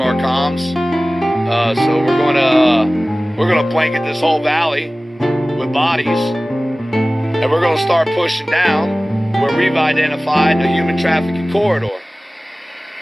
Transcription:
hollow-body jazz guitar
0.03 F2 A3 G4 C5
0.35 C5
0.76 F4
0.92 E4
1.22 G4
1.35 A2
1.65 A#2
1.77 C3 D#3 D#4 G4
2.08 F4
2.23 D#4
2.52 D#4
2.65 F2 A3
2.95 A3
3.07 G#2
3.38 A2
3.52 A#2 C5
3.81 C5
3.94 G4
4.22 D4
5.20 B2 D3 D4 F4 A4
5.49 A4
5.62 C3
5.91 B2
6.05 A#2 A#3 D4 G#4 C5
6.35 D5
6.50 C3
6.79 A#2
6.93 A2 A3 C4 E4 A4
7.24 E4
7.34 A4
7.64 G4
7.76 G4
8.06 A4
8.48 A#4
8.65 G2 G3 A#3 D4 A4
9.10 A2
9.34 A#2 G4
9.49 C3 E3 A#3 A#4
9.53 D4
9.94 D4
10.35 F2 F3 A3 E4 G4
10.65 G4
10.78 E4
11.07 A3
11.62 A2

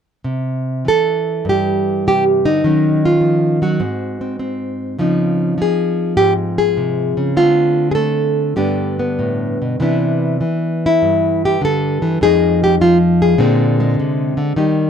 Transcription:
nylon-string guitar
0.24 C3
0.85 E3 A4
1.45 G2
1.49 G4
2.07 C3 G4
2.45 D3 D#4
2.64 D#3 F#3 C#4
3.05 F4
3.21 F3
3.62 F#3 F#4
3.80 G#2 C4
4.21 C4
4.39 C4
4.99 C#3 F3 C4 D#4
5.58 F3 G#4
6.17 G#2 G4
6.58 G#4
6.77 C3
7.17 C#3
7.37 D3 A3 C4 F4
7.91 G#4 A4
7.96 A3
8.56 G2 D3 B3 D4 G4
8.99 B3
9.19 A2
9.62 B2
9.80 C3 E3 B3 D4 E4
10.41 E3
10.86 E4
11.02 G2
11.45 G4
11.61 D3 A4
12.02 E3
12.21 F2 F3 G#3 D#4 G#4
12.64 G4
12.81 F3 F4
13.22 G#4
13.38 A#2 D3 G#3 C4
13.80 G#3
14.00 C3
14.37 D3
14.56 D#3 G3 D#4 G4

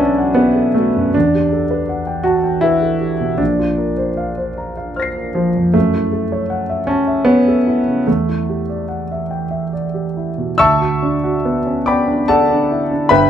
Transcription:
grand piano
Already playing: B1 D4 E4 F#4 A4 B4 F#5
0.00 C#4 A5
0.18 F#5
0.35 B3 B4
0.55 A4
0.74 A3 F#4
0.96 F#2
1.14 E2 D4
1.35 G4
1.52 A4
1.71 B4
1.89 F#5
2.07 G5
2.23 F#4 A5
2.44 G5
2.61 E4 B4
2.82 A4
3.01 G4
3.20 B2
3.38 A#1 D4
3.59 F4
3.78 A#4
3.97 C5
4.17 F5
4.38 C5
4.58 A#5
4.77 F5
4.96 C5 F6 A#6
5.02 C7
5.16 A#4
5.35 F3 F4
5.57 F2
5.74 F#2 A3
5.95 E4
6.12 A4
6.32 C#5
6.50 F#5
6.69 E5
6.87 C#4 A5
7.07 E5
7.25 B3 C#5
7.48 A4
7.67 E4
7.87 C#3
8.07 E2 A3
8.29 E4
8.49 G4
8.69 D5
8.88 F#5
9.12 E5
9.31 G5
9.51 E5
9.73 D5
9.94 G4
10.17 E4
10.38 B2
10.58 D2 E5 A5 C#6 E6
10.81 F#4
11.03 D4
11.24 F#4
11.45 B3
11.66 C#4
11.86 B3 D5 G5 B5 D6
12.08 D4
12.28 A4 D5 F#5 A5
12.51 D4
12.71 E4
12.91 D4
13.09 G1 G2 B4 E5 G5 B5

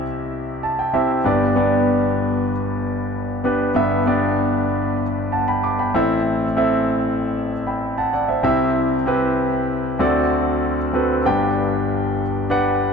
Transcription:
grand piano
Already playing: C2 C3 C4 E4 G4 D#5 E5
0.63 A5
0.79 G5
0.94 C4 E4 G4 E5
1.24 G1 G2 B3 D4 G4 D5
1.56 B3 D4 G4 D5
3.44 B3 D4 G4 B4
3.75 G1 G2 B3 D4 G4 E5
4.06 B3 D4 G4 D5
5.32 F#5 A5
5.48 G5 B5
5.63 B5 D6
5.79 G5 B5
5.95 A1 A2 C4 E4 A4 E5
6.57 C4 E4 A4 E5
7.67 G5 B5
7.98 F#5 A5
8.13 D5 F#5
8.28 C5 E5
8.43 C2 C3 C4 E4 G4 E5
9.06 C4 E4 G4 B4
9.99 D2 D3 C4 F#4 A4 D5
10.93 C4 F#4 A4 B4
11.25 G1 G2 D4 G4 B4 G5
12.50 D4 G4 B4 F#5

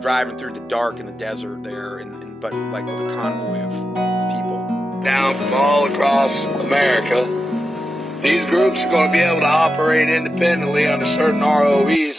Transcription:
harp
Already playing: E2 B3 B4 D#5 B5
0.06 G4 C#5
0.48 E4
0.90 B2
1.32 B3
1.71 G4
2.13 E4
2.51 B2 D#4 F#4 B4
2.75 D#4
2.87 C#5
2.99 F#4
3.05 E5
3.22 A#3 A#4 B4 D#5
3.46 F#3
3.71 D#4
3.95 F#3 B4 D#5 F#5
4.20 D#4
4.44 F#4
4.69 A#3
4.92 F#3
5.03 B4
5.16 D#4
5.22 C#5
5.40 G#2 A#4 B4 D#5
5.63 C#4
5.87 F#4
6.11 A#3 G#4 A#4 C#5
6.34 D#3
6.45 D#5
6.57 C#4
6.63 C#5
6.80 D#3 F#4 G#4 B4
7.04 C#4
7.28 F#4
7.51 A#3
7.75 D#3
7.99 C#4
8.23 F#2 F#4 G#4 C#5
8.47 B3
8.58 D#5
8.69 E4
8.76 F#5
8.92 F#3 B4 C#5 E5
9.11 D#5
9.16 C#3
9.27 E5
9.39 B3
9.47 F#5
9.63 C#3 C#5 E5 G#5
9.86 B3
10.09 E4
10.33 F#3
10.56 C#3
10.65 C#5
10.78 B3
10.85 D#5
11.02 E2 G#4 B4 E5
11.25 G#3
11.48 E4
11.70 F#3 F#4 G#4 C#5

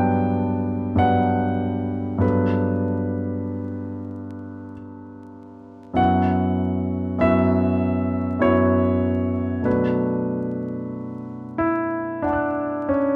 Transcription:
grand piano
Already playing: G2 F#3 B3 D4 B4 G5 A5
0.96 G2 F#3 B3 D4 B4 F#5
2.18 G2 F#3 B3 D4 A4 B4
5.93 F#2 F#3 B3 E4 F#4 F#5
7.18 F#2 F#3 B3 E4 F#4 E5
8.39 F#2 F#3 B3 E4 F#4 C#5
9.62 B2 F#3 A3 D4 F#4 B4
11.58 E4
12.22 D4 F#5
12.26 A5 D6
12.33 F#6
12.89 C#4

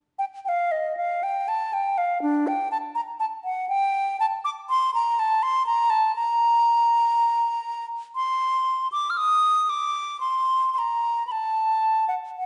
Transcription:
flute
0.19 G5
0.45 F5 G5
0.72 D#5
0.97 F5
1.23 G5
1.48 A5
1.73 G5
1.98 F5
2.22 D4
2.47 G5
2.71 A5
2.95 A#5
3.20 A5
3.45 F#5
3.69 G5
4.20 A5
4.45 D6
4.69 C6
4.94 A#5
5.19 A5
5.43 C6
5.66 A#5
5.90 A5
6.15 A#5
8.15 C6
8.92 D6
9.10 F6
9.17 D#6
9.70 D6
10.20 C6
10.74 C6
10.79 A#5
11.27 B5
11.32 A5
12.08 F#5
12.37 F#5

